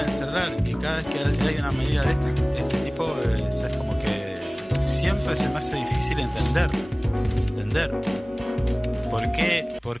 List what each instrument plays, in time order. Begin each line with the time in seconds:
Already playing: fingered electric bass B1, string section D3 F#3 A3, reed electric piano C#4 D4 E4 A4, vibraphone E5
0.04 finger snap, snare, closed hi-hat, shaker
0.26 shaker
0.38 clean electric guitar D4 E4 A4 C#5, muted fingered electric bass stroke, closed hi-hat, shaker
0.58 fingered electric bass A1, kick, closed hi-hat, shaker
0.71 fingered electric bass B1, closed hi-hat, shaker
0.92 shaker
1.04 reed electric piano C#4 D4 E4 F#4, clean electric guitar D4 E4 A4, muted fingered electric bass stroke, snare, closed hi-hat, shaker
1.08 clean electric guitar C#5
1.24 fingered electric bass A1, kick, closed hi-hat, shaker
1.36 finger snap, closed hi-hat, shaker
1.40 fingered electric bass B1, snare
1.59 kick, shaker
1.70 fingered electric bass C2, clean electric guitar D4, kick, open hi-hat, shaker
1.74 clean electric guitar E4 A4 C#5
1.91 kick, snare, closed hi-hat, shaker
2.03 fingered electric bass C#2, string section C#3 E3 C#4 F#4, reed electric piano B3 D#4 E4 F#4, kick, closed hi-hat, shaker
2.25 shaker
2.38 vibraphone C#5, kick, closed hi-hat
2.59 reed electric piano B3 D#4 E4 G#4, shaker
2.70 finger snap, snare, closed hi-hat, shaker
2.92 shaker
3.04 reed electric piano B3 C#4 E4 G#4, clean electric guitar E4 F#4 B4, muted fingered electric bass stroke, closed hi-hat
3.09 clean electric guitar D#5
3.25 fingered electric bass B1, kick, closed hi-hat, shaker
3.37 vibraphone D#5, closed hi-hat, shaker
3.58 snare, shaker
3.70 fingered electric bass C#2, vibraphone E5, closed hi-hat
3.91 kick, shaker
4.02 finger snap, closed hi-hat, shaker
4.07 snare
4.26 shaker
4.36 closed hi-hat, shaker
4.40 clean electric guitar E4 F#4 B4 D#5
4.57 snare, shaker
4.70 fingered electric bass C#2, reed electric piano B3 C#4 E4 F#4, vibraphone E5, kick, closed hi-hat, shaker
4.90 shaker
5.04 vibraphone D#5, kick, closed hi-hat
5.24 reed electric piano B3 D#4 E4 F#4, shaker
5.36 vibraphone F#5, finger snap, snare, closed hi-hat, shaker
5.58 shaker
5.71 clean electric guitar E4 F#4 B4, vibraphone G#5, muted fingered electric bass stroke, closed hi-hat
5.75 clean electric guitar D#5
5.91 fingered electric bass B1, kick, closed hi-hat, shaker
6.04 closed hi-hat, shaker
6.25 snare, shaker
6.36 fingered electric bass C#2, reed electric piano B3 D#4 E4 F#4, closed hi-hat
6.58 kick, shaker
6.69 finger snap, closed hi-hat, shaker
6.74 snare
6.92 kick, shaker
7.03 fingered electric bass G#1, string section G#3, reed electric piano A#3 B3 C#4, kick, closed hi-hat, shaker
7.07 reed electric piano F4
7.13 reed electric piano F#4
7.25 kick, snare, shaker
7.37 kick, closed hi-hat, shaker
7.58 shaker
7.71 vibraphone C#5, kick, closed hi-hat
7.92 reed electric piano A#3 B3 C#4 F#4, shaker
8.03 finger snap, snare, closed hi-hat, shaker
8.26 shaker
8.38 reed electric piano A#3 B3 C#4 F#4, clean electric guitar B3 F#4 A#4, muted fingered electric bass stroke, closed hi-hat
8.42 clean electric guitar C#5
8.58 fingered electric bass A#1, kick, closed hi-hat, shaker
8.70 vibraphone D#5, closed hi-hat, shaker
8.91 snare, shaker
9.03 fingered electric bass G#1, vibraphone F5, closed hi-hat
9.25 kick, shaker
9.36 vibraphone D#5, finger snap, closed hi-hat, shaker
9.41 snare
9.59 shaker
9.70 clean electric guitar B3, closed hi-hat, shaker
9.74 clean electric guitar F#4 A#4 C#5